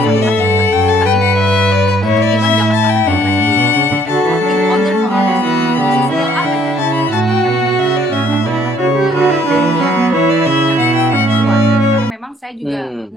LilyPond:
<<
  \new Staff \with { instrumentName = "Violin" } { \time 6/8 \key d \mixolydian \tempo 4. = 60 d''16 e''16 fis''8 g''16 a''16 g''16 fis''16 e''8 d''16 b'16 | cis''16 d''16 e''8 a''16 g''16 fis''4. | a''4. b''4. | e''16 fis''16 g''8 a''16 b''16 a''16 g''16 fis''8 e''16 d''16 |
e''8 d''8 cis''8 b'4. | cis''16 d''16 e''8 fis''16 g''16 fis''16 e''16 d''8 cis''16 b'16 | }
  \new Staff \with { instrumentName = "Violin" } { \time 6/8 \key d \mixolydian a'4. b'4. | e'4. d'4. | a'4. g'8 fis'8 g'8 | e'4. fis'4. |
r2. | r2. | }
  \new Staff \with { instrumentName = "Viola" } { \time 6/8 \key d \mixolydian r2. | r2. | fis'8 d'8 cis'8 b4. | cis'8 d'8 e'8 fis'4. |
cis'16 d'16 e'8 fis'16 g'16 fis'16 e'16 d'8 cis'16 b16 | e'4. cis'4. | }
  \new Staff \with { instrumentName = "Cello" } { \clef bass \time 6/8 \key d \mixolydian a,8 g,8 fis,8 g,4. | a,4. fis,16 g,16 a,16 b,16 cis16 d16 | d16 e16 fis8 g16 a16 g16 fis16 e8 d16 cis16 | e8 d8 cis8 a,8 b,8 cis8 |
a,8 b,8 cis8 d8 e8 fis8 | e8 cis8 b,8 a,4. | }
>>